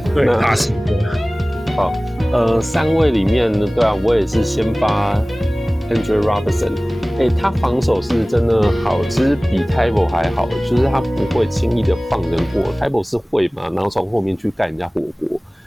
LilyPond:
<<
  \new Staff \with { instrumentName = "Electric slide guitar" } { \time 4/4 \key fis \major \tempo 4 = 112 r4. dis''8 eis''4 fis''4 | b'4 cis''4 cis''4. r8 | b'8 cis''16 cis''4 cis''4~ cis''16 ais'8. gis'16 | ais'2. r4 |
ais'8 cis''16 cis''16 dis''8 cis''16 gis'16 ais'4. b'8~ | b'2.~ b'8 r8 | }
  \new Staff \with { instrumentName = "Synth keys" } { \time 4/4 \key fis \major <gis fis' gis' ais'>1 | <b dis' cis'' ais''>1 | <b dis' eis' b' cis''>1 | <gis eis' fis' a' ais'>1 |
<gis eis' fis' ais'>1 | <b dis' cis'' ais''>1 | }
  \new Staff \with { instrumentName = "Steel-string acoustic guitar" } { \time 4/4 \key fis \major <fis ais eis' gis'>8. <ais eis' gis'>8 <ais eis' gis'>8. <fis ais eis' gis'>8. <ais eis' gis'>8 <ais gis'>8. | <b dis' cis''>8. <dis' ais' cis''>8 <dis' ais' cis''>8. <b dis' ais' cis''>8. <dis' ais' cis''>8 <dis' ais' cis''>8. | <cis b dis' eis'>8. <b dis' eis'>8 <b dis' eis'>8. <cis b dis' eis'>8. <b dis' eis'>8 <b dis' eis'>8. | <fis ais eis' gis'>8. <ais eis' gis'>8 <ais eis' gis'>8. <fis ais eis' gis'>8. <ais eis' gis'>8 <ais eis' gis'>8. |
<fis ais eis' gis'>8. <ais eis' gis'>8 <ais eis' gis'>8. <fis ais eis' gis'>8. <ais eis' gis'>8 <ais eis' gis'>8. | <b dis' cis''>8. <dis' ais' cis''>8 <dis' cis''>8. <b dis' cis''>8. <dis' ais' cis''>8 <dis' ais' cis''>8. | }
  \new Staff \with { instrumentName = "Picked electric bass" } { \clef bass \time 4/4 \key fis \major fis,,8 fis,,8 cis,8 eis,8 dis,8 cis,8 cis,8 ais,,8 | b,,8 b,,8 fis,,8 b,,4 ais,,8 b,,8 ais,,8 | cis,8 cis,8 gis,,8 b,,8 ais,,8 gis,,8 gis,,8 eis,,8 | fis,,8 fis,,8 cis,8 dis,4 cis,8 dis,16 r16 eis,,8 |
fis,,8 fis,,8 cis,8 eis,8 dis,8 cis,8 cis,8 ais,,8 | b,,8 b,,8 fis,,8 b,,4 ais,,8 b,,8 ais,,8 | }
  \new DrumStaff \with { instrumentName = "Drums" } \drummode { \time 4/4 <hh bd>8 hh16 <hh sn>16 <hh sn>8 <hh bd>16 hh16 <hh bd>8 <hh bd>16 hh16 <hh sn>16 hh16 hh16 hh16 | <hh bd>8 hh16 <hh sn>16 <hh sn>8 <hh bd>16 hh16 <hh bd>8 hh16 hh16 <hh sn>16 hh16 hh16 hh16 | <hh bd>8 hh16 <hh sn>16 <hh sn>8 <hh bd>16 hh16 <hh bd>8 <hh bd>16 hh16 <hh sn>16 hh16 hh16 hh16 | <hh bd>16 hh16 hh16 <hh sn>16 <hh sn>16 hh16 <hh bd>16 hh16 <hh bd>8 <hh bd>16 hh16 <hh sn>16 hh16 <hh bd>16 hh16 |
<cymc hh bd>8 hh16 <hh sn>16 <hh sn>8 <hh bd>16 hh16 <hh bd>8 <hh bd>16 hh16 <hh sn>16 hh16 hho16 hh16 | <hh bd>8 hh16 <hh sn>16 <hh sn>8 <hh bd>16 hh16 <hh bd>8 hh16 hh16 <hh sn>16 hh16 hho16 hh16 | }
>>